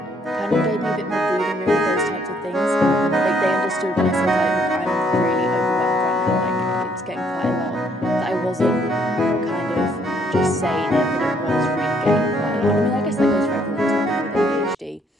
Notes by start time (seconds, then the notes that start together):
0.25 B3 D#4
0.51 D#3 F#3 B3 D#4 E4 B4
0.83 D#4 F#4
1.11 D#4 G#4
1.39 F#4 A#4
1.66 D#3 A#3 D#4 G#4
1.96 F#4 A#4
2.53 G#3 C#4
2.81 F2 C#3 F3 G#3 C#4 F4
3.12 B3 D#4
3.69 D#4 F#4
3.96 F#2 C#3 F#3 A#3 C#4 E4 F#4
4.04 F#4
4.12 C#4 E4
4.26 D#4 F#4
4.69 D#4 F#4
4.85 F#3 B3
5.13 B2 F#3 B3 D#4 F#4
6.26 B2 F#3 B3 D#4 F#4
7.15 F#3 C#4
7.43 B2 F#3 B3 D#4 F#4
7.73 B3 D#4
8.02 B2 F#3 B3 D#4 F#4
8.31 B3 D#4
8.59 E2 B2 E3 G#3 B3 E4
8.89 D#4 F#4
9.17 E2 B2 E3 G#3 B3 E4 G#4
9.47 C#4 E4
9.75 F#2 C#3 F#3 A#3 C#4 F#4
10.03 D#4 F#4
10.33 F#2 C#3 F#3 A#3 C#4 F#4 A#4
10.62 E4 G#4
10.90 B2 D#3 C#4 D#4 F#4
11.19 C#4 E4
11.48 B2 D#3 B3 C#4 D#4 F#4
11.77 D#4 F#4
12.05 G#2 D#3 G#3 B3 D#4 G#4
12.32 A#3 C#4
12.61 G#2 D#3 G#3 B3 D#4 G#4
12.91 G#3 B3
13.17 G#3 C#4 E4
13.46 B3 D#4
13.76 G#3 C#4 E4
14.05 D#4 F#4
14.34 F#3 A#3 C#4 G#4
14.63 F#4 A#4